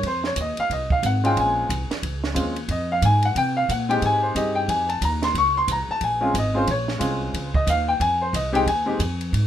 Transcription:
0.03 upright bass F2, upright piano C5, kick, ride
0.24 upright piano C#5, snare
0.36 upright bass D#2, kick, hi-hat pedal, ride
0.41 upright piano D#5
0.57 upright piano F5, muted upright bass stroke, ride
0.70 upright bass C2, upright piano D#5, kick, ride
0.90 upright piano F5, kick
1.03 upright bass G#1, upright piano F#5, kick, hi-hat pedal, ride
1.24 upright piano G#3 C4 C#4 F4 G5, ride
1.36 upright bass A#1, upright piano G#5, kick, ride
1.69 upright bass C2, kick, hi-hat pedal, ride
1.90 muted upright bass stroke, snare, ride
2.03 upright bass C#2, kick, ride
2.24 snare
2.33 upright bass D#2, upright piano G#3 C4 C#4 F4, kick, hi-hat pedal, ride
2.56 ride
2.68 upright bass F2, upright piano D#5, kick, ride
2.92 upright piano F5
3.02 upright bass G#2, upright piano G#5, kick, hi-hat pedal, ride
3.23 upright piano F#5, ride
3.35 upright bass C3, upright piano G5, kick, ride
3.57 upright piano F5
3.69 upright bass A#2, upright piano F#5, kick, hi-hat pedal, ride
3.89 upright piano G#3 C4 D#4 G4 G5, ride
4.02 upright bass G#2, upright piano G#5, kick, ride
4.23 upright piano C5
4.35 upright bass G2, upright piano C4 D#4 G4 G#4 D#5, kick, hi-hat pedal, ride
4.55 upright piano G5
4.68 upright bass F2, upright piano G#5, kick, ride
4.89 upright piano A5, ride
5.01 upright bass D#2, upright piano A#5, kick, hi-hat pedal, ride
5.22 upright piano C6, snare, ride
5.35 upright bass C#2, upright piano C#6, kick, ride
5.57 upright piano C6
5.68 upright bass C2, upright piano A#5, kick, hi-hat pedal, ride
5.89 upright piano A5, muted upright bass stroke
6.01 upright bass A#1, upright piano G#5, kick, ride
6.21 upright piano G#3 C4 C#4 F4
6.34 upright bass G#1, kick, hi-hat pedal, ride
6.38 upright piano D#5
6.54 upright piano G#3 C4 C#4 F4 C5
6.67 upright bass A#1, upright piano C#5, kick, ride
6.88 snare
6.98 upright bass C2, upright piano G#3 C4 C#4 F4, kick, hi-hat pedal, ride
7.34 upright bass C#2, kick, ride
7.54 upright piano D#5, kick
7.67 upright bass D#2, upright piano F5, kick, hi-hat pedal, ride
7.88 upright piano G5
8.00 upright bass F2, upright piano G#5, kick, ride
8.22 upright piano C5
8.33 upright bass C2, upright piano D#5, kick, hi-hat pedal, ride
8.52 upright piano G#3 C4 D#4 G4 G5, ride
8.66 upright bass D#2, upright piano G#5, kick, ride
8.86 upright piano G#3 C4 D#4 G4
8.99 upright bass F2, kick, hi-hat pedal, ride
9.21 ride
9.33 upright bass G#2, kick, ride

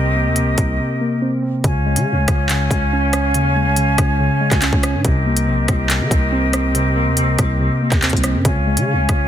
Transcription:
Already playing: 808-style bass C2, synth keys C3 A#3 C4, flute section C4 G4 A#4 D#5
0.16 synth keys A#3
0.26 808-style bass D#2
0.36 synth keys C3, closed hi-hat
0.42 808-style bass C2
0.58 808-style bass C2, synth keys C3, kick, closed hi-hat
0.79 synth keys C3
1.01 synth keys A#3
1.22 synth keys C4
1.42 synth keys C4
1.64 808-style bass C#2, synth keys C#3, flute section C#4 C#5 F5 G#5, kick, closed hi-hat
1.86 synth keys G#3
1.96 808-style bass C#3, closed hi-hat
2.07 synth keys C#3
2.12 808-style bass C#2
2.28 808-style bass C#2, synth keys C#3, kick, cross-stick, closed hi-hat
2.49 synth keys C#3, clap, closed hi-hat
2.71 808-style bass C#2, synth keys G#3, kick, closed hi-hat
2.93 synth keys C#4
3.13 synth keys C#4, cross-stick, closed hi-hat
3.34 808-style bass D#2, synth keys C#3, closed hi-hat
3.56 synth keys G#3
3.66 808-style bass C#2
3.76 synth keys C#3, closed hi-hat
3.98 808-style bass C#2, synth keys C#3, kick, cross-stick, closed hi-hat
4.20 synth keys C#3
4.41 synth keys G#3
4.51 808-style bass C#2, kick, clap, closed hi-hat
4.62 synth keys C#4, clap, closed hi-hat
4.73 808-style bass C#2, kick
4.83 synth keys C#4, cross-stick, closed hi-hat
4.94 808-style bass G#2
5.04 808-style bass C2, synth keys C3, flute section C4 G4 A#4 D#5, kick, closed hi-hat
5.26 synth keys A#3
5.37 closed hi-hat
5.47 808-style bass A#1, synth keys C3
5.58 808-style bass C2
5.68 808-style bass C2, synth keys C3, kick, cross-stick, closed hi-hat
5.90 synth keys C3, clap, closed hi-hat
6.00 808-style bass D#3
6.11 808-style bass C2, synth keys A#3, kick, closed hi-hat
6.32 synth keys C4
6.53 synth keys C4, cross-stick, closed hi-hat
6.75 synth keys C3, closed hi-hat
6.97 synth keys A#3
7.07 808-style bass D#2
7.17 synth keys C3, closed hi-hat
7.23 808-style bass C2
7.39 808-style bass C2, synth keys C3, kick, cross-stick, closed hi-hat
7.60 synth keys C3
7.82 synth keys A#3
7.92 808-style bass D#2, kick, clap, closed hi-hat
8.02 synth keys C4, clap, closed hi-hat
8.10 808-style bass C2, kick, closed hi-hat
8.17 closed hi-hat
8.23 synth keys C4, cross-stick, closed hi-hat
8.34 808-style bass G2
8.45 808-style bass C#2, synth keys C#3, flute section C#4 C#5 F5 G#5, kick, closed hi-hat
8.67 synth keys G#3
8.77 808-style bass C#3, closed hi-hat
8.87 synth keys C#3
8.93 808-style bass C#2
9.09 808-style bass C#2, kick, cross-stick, closed hi-hat

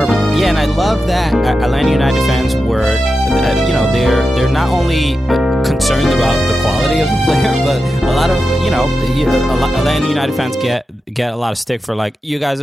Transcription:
Already playing: grand piano G#2 D#3 A#3 D#4 G#4 A#4
0.08 analog synth bass G#1, grand piano G#2 D#3 A#3 D#4 G#4 A#4, violin section D#5
0.46 analog synth bass G#1
0.60 violin section D5
0.83 analog synth bass A#1
1.32 grand piano A#3 D#4 G#4 C5
1.82 analog synth bass C2, grand piano C3 G3 C4 E4 G4 A#4, violin section A#4
2.08 violin section C5
2.44 analog synth bass C2
2.82 analog synth bass C2, violin section E5
3.07 violin section G5
3.30 analog synth bass G1, grand piano C4 E4 G4 A#4
3.56 violin section E5
3.80 grand piano C3 G3
4.05 analog synth bass C2, grand piano C4 E4 G4 A#4, violin section D5
4.42 analog synth bass C2
4.56 violin section C5
4.80 analog synth bass C2
5.29 grand piano C4 E4 G4 A#4
5.79 analog synth bass G1, violin section D5
6.03 analog synth bass F1, grand piano C3 C4 F4 G#4 C5, violin section D#5
6.41 analog synth bass F1
6.78 analog synth bass G#1, violin section F5
7.05 violin section G5
7.27 analog synth bass C2, grand piano C4 F4 G#4 A#4
7.55 violin section F5
7.79 violin section C5
8.02 analog synth bass F1, grand piano C3 C4 F4 G#4 C5
8.39 analog synth bass F1
8.77 analog synth bass F1
9.26 grand piano C4 F4 G#4 C5, violin section C5
9.52 violin section C5
9.76 analog synth bass A#1, violin section D5
10.00 grand piano G2 C4 D#4 G4 A#4, violin section D#5
10.25 grand piano C4 D#4 G4 C5, violin section C5

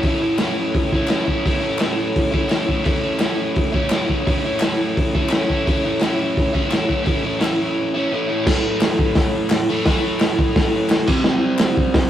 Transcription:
0.03 overdriven electric guitar A2 E3 A3 C#4, kick, open hi-hat
0.07 overdriven electric guitar E4
0.21 overdriven electric guitar A3 C#4 E4
0.38 overdriven electric guitar E3 A3 C#4, snare, clap, open hi-hat
0.43 overdriven electric guitar E4
0.75 kick, open hi-hat
0.92 overdriven electric guitar A3 C#4 E4, kick
1.08 overdriven electric guitar A2 E3 A3 C#4 E4, snare, clap, open hi-hat
1.26 overdriven electric guitar A3 C#4 E4, kick
1.45 overdriven electric guitar A2 E3 A3 C#4 E4, kick, open hi-hat
1.60 overdriven electric guitar A3 C#4 E4
1.79 overdriven electric guitar E3 A3 C#4 E4, snare, clap, open hi-hat
2.16 kick, open hi-hat
2.31 overdriven electric guitar A3 C#4 E4, kick
2.47 overdriven electric guitar A2 E3 A3 C#4 E4, clap
2.51 snare, open hi-hat
2.67 overdriven electric guitar A3 C#4 E4, kick
2.84 overdriven electric guitar A2 E3 A3 C#4 E4, kick, open hi-hat
3.01 overdriven electric guitar A3 C#4 E4
3.19 overdriven electric guitar E3 A3 C#4 E4, snare, clap, open hi-hat
3.56 kick, open hi-hat
3.72 overdriven electric guitar A3 C#4 E4, kick
3.90 overdriven electric guitar A2 E3 A3 C#4 E4, snare, clap, open hi-hat
4.07 overdriven electric guitar A3 C#4 E4, kick
4.25 overdriven electric guitar A2 E3 A3 C#4 E4, kick, open hi-hat
4.45 overdriven electric guitar A3 C#4 E4
4.60 overdriven electric guitar E3 A3 C#4 E4, snare, clap, open hi-hat
4.97 kick, open hi-hat
5.15 overdriven electric guitar A3 C#4 E4, kick
5.29 overdriven electric guitar A2 E3 A3 C#4 E4, snare, clap, open hi-hat
5.50 overdriven electric guitar A3 C#4 E4, kick
5.66 overdriven electric guitar A2 E3 A3 C#4 E4, kick, open hi-hat
5.84 overdriven electric guitar A3 C#4 E4
6.00 overdriven electric guitar E3 A3 C#4 E4, snare, clap, open hi-hat
6.37 kick, open hi-hat
6.53 overdriven electric guitar A3 C#4 E4, kick
6.69 overdriven electric guitar A2 E3 A3 C#4 E4, clap
6.73 snare, open hi-hat
6.88 overdriven electric guitar A3 C#4 E4, kick
7.03 overdriven electric guitar A2 E3 A3 C#4 E4, open hi-hat
7.07 kick
7.22 overdriven electric guitar A3 C#4 E4
7.39 overdriven electric guitar E3 A3 C#4 E4, snare, clap, open hi-hat
7.94 overdriven electric guitar A3 C#4 E4
8.12 overdriven electric guitar A2 E3 A3 C#4 E4
8.28 overdriven electric guitar A3 C#4 E4
8.44 overdriven electric guitar A2 E3 A3, kick, snare, crash
8.81 snare, clap, open hi-hat
8.99 kick
9.15 kick, snare, open hi-hat
9.50 snare, clap, open hi-hat
9.69 overdriven electric guitar A2 E3 A3
9.84 overdriven electric guitar A2 E3 A3, kick, snare, open hi-hat
10.20 snare, clap, open hi-hat
10.39 kick
10.56 kick, snare, open hi-hat
10.89 snare, clap, open hi-hat
11.07 overdriven electric guitar C3 G3 C4, kick, crash
11.24 snare
11.59 snare, clap, open hi-hat
11.77 kick
11.94 kick, snare, open hi-hat

